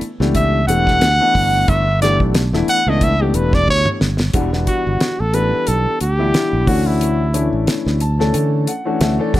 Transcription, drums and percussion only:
0.01 closed hi-hat medium
0.21 snare soft
0.35 kick medium
0.35 closed hi-hat medium
0.69 closed hi-hat medium
0.87 kick medium
0.87 snare soft
1.01 snare loud
1.01 closed hi-hat medium
1.35 kick medium
1.35 open hi-hat medium
1.68 kick loud
1.68 closed hi-hat medium
2.02 snare soft
2.02 closed hi-hat medium
2.20 kick medium
2.35 snare medium
2.35 closed hi-hat medium
2.54 snare soft
2.68 closed hi-hat medium
3.01 kick medium
3.01 closed hi-hat medium
3.34 closed hi-hat medium
3.53 kick medium
3.53 snare soft
3.68 kick medium
3.86 mid tom medium
4.01 snare medium
4.20 snare medium
4.33 kick loud
4.33 closed hi-hat medium
4.53 snare soft
4.67 kick medium
4.67 closed hi-hat medium
5.01 snare medium
5.01 closed hi-hat medium
5.34 closed hi-hat soft
5.67 closed hi-hat medium
6.01 closed hi-hat medium
6.34 snare medium
6.34 closed hi-hat medium
6.67 kick medium
6.67 open hi-hat medium
7.01 closed hi-hat medium
7.34 closed hi-hat medium
7.67 snare medium
7.67 closed hi-hat medium
7.87 snare soft
8.00 closed hi-hat medium
8.20 snare soft
8.34 closed hi-hat medium
8.67 closed hi-hat medium
9.01 snare loud
9.01 closed hi-hat medium
9.34 kick medium
9.34 snare soft
9.34 open hi-hat medium

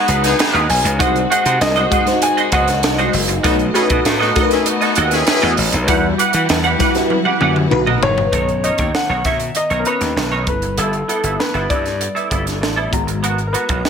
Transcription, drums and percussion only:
0.08 closed hi-hat medium
0.24 snare soft
0.24 closed hi-hat medium
0.39 snare loud
0.39 closed hi-hat medium
0.55 closed hi-hat soft
0.70 open hi-hat medium
0.85 closed hi-hat medium
1.00 kick loud
1.00 closed hi-hat loud
1.16 closed hi-hat soft
1.32 closed hi-hat medium
1.46 closed hi-hat medium
1.61 snare loud
1.61 closed hi-hat medium
1.76 closed hi-hat soft
1.92 kick medium
1.92 closed hi-hat medium
2.07 snare soft
2.07 closed hi-hat soft
2.22 closed hi-hat medium
2.38 closed hi-hat soft
2.52 kick medium
2.52 closed hi-hat medium
2.68 snare soft
2.68 closed hi-hat medium
2.83 snare loud
2.83 closed hi-hat medium
2.99 closed hi-hat soft
3.13 open hi-hat medium
3.29 closed hi-hat medium
3.44 kick loud
3.44 closed hi-hat loud
3.59 closed hi-hat soft
3.75 closed hi-hat medium
3.90 kick loud
3.90 closed hi-hat medium
4.05 snare loud
4.05 closed hi-hat medium
4.22 snare soft
4.36 kick loud
4.36 snare soft
4.36 closed hi-hat medium
4.51 snare soft
4.51 closed hi-hat soft
4.66 closed hi-hat medium
4.81 closed hi-hat soft
4.95 closed hi-hat medium
5.11 snare soft
5.11 closed hi-hat medium
5.27 snare loud
5.27 closed hi-hat medium
5.43 closed hi-hat soft
5.57 open hi-hat medium
5.73 closed hi-hat medium
5.88 kick loud
5.88 closed hi-hat loud
6.19 closed hi-hat medium
6.33 closed hi-hat medium
6.49 snare loud
6.49 closed hi-hat medium
6.64 closed hi-hat soft
6.80 kick loud
6.80 snare soft
6.80 closed hi-hat medium
6.95 snare soft
6.95 closed hi-hat soft
7.10 high tom medium
7.25 high tom medium
7.41 mid tom medium
7.56 mid tom medium
7.71 mid tom medium
7.87 mid tom medium
8.03 floor tom loud
8.18 floor tom medium
8.33 kick loud
8.33 closed hi-hat medium
8.48 closed hi-hat soft
8.64 closed hi-hat medium
8.78 kick medium
8.78 closed hi-hat soft
8.95 snare loud
9.25 kick medium
9.25 snare soft
9.25 closed hi-hat medium
9.40 closed hi-hat soft
9.55 closed hi-hat medium
9.70 closed hi-hat soft
9.85 closed hi-hat medium
10.01 snare soft
10.01 closed hi-hat soft
10.17 snare loud
10.47 kick loud
10.47 closed hi-hat medium
10.62 closed hi-hat soft
10.78 closed hi-hat medium
10.93 closed hi-hat soft
11.09 closed hi-hat medium
11.24 closed hi-hat medium
11.40 snare loud
11.54 closed hi-hat soft
11.70 kick medium
11.70 closed hi-hat medium
11.85 snare soft
11.85 closed hi-hat soft
12.01 closed hi-hat medium
12.16 closed hi-hat soft
12.31 kick medium
12.31 closed hi-hat medium
12.47 snare soft
12.47 closed hi-hat soft
12.63 snare medium
12.93 kick medium
12.93 closed hi-hat medium
13.08 closed hi-hat soft
13.24 closed hi-hat medium
13.38 closed hi-hat soft
13.54 closed hi-hat medium
13.69 kick medium
13.69 closed hi-hat medium
13.85 snare medium

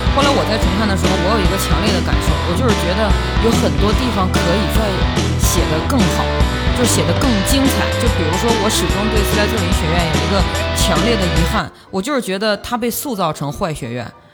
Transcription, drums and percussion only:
0.07 kick medium
0.21 snare loud
0.21 open hi-hat medium
0.62 kick medium
0.62 open hi-hat medium
1.03 snare loud
1.03 open hi-hat medium
1.45 kick loud
1.45 open hi-hat medium
1.71 kick medium
1.86 snare loud
1.86 open hi-hat medium
2.13 kick medium
2.27 kick loud
2.27 open hi-hat medium
2.68 snare loud
2.68 open hi-hat soft
3.10 kick loud
3.10 open hi-hat medium
3.37 kick loud
3.52 snare loud
3.52 open hi-hat medium
3.78 kick medium
3.87 snare soft
3.93 kick loud
3.93 open hi-hat soft
4.34 snare loud
4.34 open hi-hat soft
4.75 kick loud
4.75 open hi-hat medium
5.02 kick loud
5.16 snare loud
5.16 open hi-hat medium
5.43 kick loud
5.51 snare soft
5.58 kick medium
5.58 open hi-hat medium
5.99 snare loud
5.99 open hi-hat medium
6.40 kick loud
6.40 open hi-hat medium
6.67 kick medium
6.83 snare medium
6.95 high tom medium
7.09 mid tom medium
7.16 floor tom medium
7.23 kick loud
7.23 crash medium
7.50 kick medium
7.50 closed hi-hat medium
7.65 snare medium
7.65 closed hi-hat medium
7.92 closed hi-hat medium
8.06 kick loud
8.06 closed hi-hat medium
8.33 closed hi-hat medium
8.48 snare loud
8.48 closed hi-hat medium
8.75 closed hi-hat medium
8.89 kick medium
8.89 closed hi-hat medium
9.16 kick medium
9.16 closed hi-hat medium
9.31 snare loud
9.31 closed hi-hat medium
9.57 closed hi-hat medium
9.72 kick loud
9.72 closed hi-hat medium
9.98 kick medium
9.98 closed hi-hat medium
10.13 snare loud
10.13 closed hi-hat medium
10.39 kick medium
10.39 closed hi-hat soft
10.55 closed hi-hat medium
10.81 kick medium
10.81 closed hi-hat medium
10.95 snare medium
10.95 closed hi-hat medium
11.22 closed hi-hat soft
11.36 kick loud
11.36 closed hi-hat medium

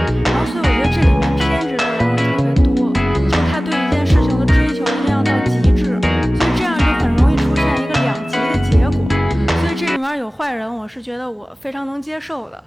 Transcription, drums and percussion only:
0.08 closed hi-hat soft
0.26 clap loud
0.26 closed hi-hat medium
0.46 closed hi-hat soft
0.64 kick medium
0.64 clap soft
0.64 closed hi-hat medium
0.84 closed hi-hat soft
1.02 kick loud
1.02 closed hi-hat medium
1.23 clap soft
1.23 closed hi-hat soft
1.41 closed hi-hat loud
1.61 closed hi-hat soft
1.80 clap loud
1.80 closed hi-hat medium
2.00 closed hi-hat soft
2.18 closed hi-hat loud
2.38 closed hi-hat soft
2.56 kick loud
2.56 closed hi-hat medium
2.77 closed hi-hat soft
2.95 closed hi-hat medium
3.15 closed hi-hat soft
3.33 clap loud
3.33 closed hi-hat medium
3.54 closed hi-hat soft
3.72 closed hi-hat medium
3.92 closed hi-hat soft
4.10 kick loud
4.10 closed hi-hat medium
4.30 closed hi-hat soft
4.48 kick loud
4.48 closed hi-hat medium
4.69 closed hi-hat soft
4.87 clap loud
4.87 closed hi-hat medium
5.07 closed hi-hat soft
5.26 closed hi-hat medium
5.46 closed hi-hat soft
5.64 kick loud
5.64 closed hi-hat medium
5.84 closed hi-hat soft
6.03 closed hi-hat medium
6.23 closed hi-hat soft
6.41 clap loud
6.41 closed hi-hat medium
6.61 closed hi-hat soft
6.80 kick medium
6.80 clap soft
6.80 closed hi-hat medium
7.00 closed hi-hat soft
7.18 kick loud
7.18 closed hi-hat medium
7.38 clap soft
7.38 closed hi-hat soft
7.56 closed hi-hat medium
7.77 closed hi-hat soft
7.95 clap loud
7.95 closed hi-hat medium
8.15 closed hi-hat soft
8.33 closed hi-hat medium
8.54 closed hi-hat soft
8.72 kick loud
8.72 closed hi-hat medium
8.92 closed hi-hat soft
9.10 closed hi-hat medium
9.31 closed hi-hat soft
9.49 clap loud
9.49 closed hi-hat medium
9.69 closed hi-hat soft
9.87 closed hi-hat medium

